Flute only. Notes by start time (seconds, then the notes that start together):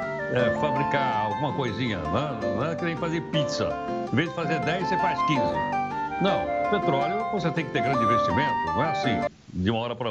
Already playing: E5
0.19 D5
0.37 D5
0.56 A5
4.44 F5
4.80 A5
5.17 C6
5.35 A5
5.54 A#5
5.73 G5
5.92 A5
6.10 G5
6.46 F5
6.83 F5
7.76 F5
7.94 D6
8.30 A#5
8.68 A5
8.86 G5
9.04 F5